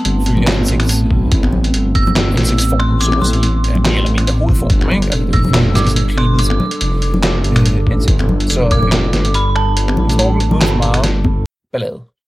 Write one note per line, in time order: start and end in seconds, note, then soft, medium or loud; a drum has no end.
0.00 4.66 A3 medium
0.00 4.66 B3 medium
0.00 4.66 C4 medium
0.00 0.22 A5 medium
0.05 0.67 G1 loud
0.05 closed hi-hat medium
0.26 closed hi-hat medium
0.37 low conga medium
0.47 snare loud
0.47 clap medium
0.47 closed hi-hat medium
0.68 1.09 A1 loud
0.68 closed hi-hat medium
0.80 finger snap medium
0.80 closed hi-hat medium
0.89 closed hi-hat medium
1.11 1.30 B1 medium
1.11 kick medium
1.32 1.72 A1 loud
1.32 kick loud
1.32 closed hi-hat medium
1.43 finger snap medium
1.43 high conga medium
1.53 low conga medium
1.64 closed hi-hat medium
1.74 2.36 G1 medium
1.74 closed hi-hat medium
1.95 2.82 E6 loud
1.95 kick medium
1.95 closed hi-hat medium
2.07 low conga medium
2.16 snare loud
2.16 clap medium
2.16 closed hi-hat medium
2.37 3.20 A1 loud
2.37 snare medium
2.37 closed hi-hat medium
2.49 closed hi-hat medium
2.58 closed hi-hat medium
2.79 3.01 C6 loud
2.79 finger snap medium
3.00 3.22 D6 loud
3.00 closed hi-hat medium
3.11 finger snap medium
3.11 high conga medium
3.21 4.05 A1 loud
3.21 4.02 C6 medium
3.21 low conga medium
3.33 closed hi-hat medium
3.43 closed hi-hat medium
3.64 closed hi-hat soft
3.75 low conga medium
3.85 snare loud
3.85 clap medium
3.85 closed hi-hat medium
4.06 4.68 A1 loud
4.06 closed hi-hat medium
4.18 finger snap medium
4.18 closed hi-hat medium
4.27 closed hi-hat medium
4.49 kick medium
4.70 5.10 G1 loud
4.70 11.42 G3 medium
4.70 11.42 D4 medium
4.70 11.42 A4 medium
4.70 kick loud
4.70 closed hi-hat medium
4.81 finger snap medium
4.81 high conga medium
4.91 low conga medium
5.02 closed hi-hat medium
5.12 5.74 F1 medium
5.12 closed hi-hat medium
5.33 5.73 E6 loud
5.33 kick medium
5.33 closed hi-hat medium
5.44 low conga medium
5.54 snare loud
5.54 clap medium
5.54 closed hi-hat medium
5.75 6.58 G1 loud
5.75 6.19 D6 loud
5.75 snare medium
5.75 closed hi-hat medium
5.87 closed hi-hat medium
5.96 closed hi-hat medium
6.18 6.27 C6 medium
6.18 finger snap medium
6.39 7.62 D6 medium
6.39 closed hi-hat medium
6.50 finger snap medium
6.50 high conga medium
6.60 low conga medium
6.71 closed hi-hat medium
6.81 7.43 F1 loud
6.81 closed hi-hat medium
7.02 closed hi-hat medium
7.14 low conga medium
7.23 snare loud
7.23 clap medium
7.23 closed hi-hat medium
7.44 7.85 G1 loud
7.44 closed hi-hat medium
7.56 finger snap medium
7.56 closed hi-hat medium
7.66 closed hi-hat medium
7.87 8.06 A1 loud
7.87 kick medium
8.08 8.49 G1 loud
8.08 kick loud
8.08 closed hi-hat medium
8.19 finger snap medium
8.19 high conga medium
8.29 low conga medium
8.40 closed hi-hat medium
8.50 9.12 F1 medium
8.50 closed hi-hat medium
8.71 9.37 D6 loud
8.71 kick medium
8.71 closed hi-hat medium
8.82 low conga medium
8.92 snare loud
8.92 clap medium
8.92 closed hi-hat medium
9.13 9.96 G1 loud
9.13 snare medium
9.13 closed hi-hat medium
9.25 closed hi-hat medium
9.34 9.48 B5 loud
9.34 closed hi-hat medium
9.49 9.56 B5 medium
9.56 11.00 A5 medium
9.56 finger snap medium
9.77 closed hi-hat medium
9.88 finger snap medium
9.88 high conga medium
9.97 10.60 A1 loud
9.97 low conga medium
10.09 closed hi-hat medium
10.19 closed hi-hat medium
10.40 closed hi-hat medium
10.51 low conga medium
10.61 11.44 G1 medium
10.61 snare loud
10.61 clap medium
10.61 closed hi-hat medium
10.82 closed hi-hat medium
10.94 finger snap medium
10.94 closed hi-hat medium
11.04 snare medium
11.04 closed hi-hat medium
11.24 kick medium
11.24 high conga medium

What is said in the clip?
følger ansigts, øh, ansigtsformen, så at sige, ja, mere eller mindre hovedformen, ikke? Altså det er jo ikke fordi, mm. den skal sidde cleanet til øh, ansigtet. Så øh, en snorkel uden for meget ballade.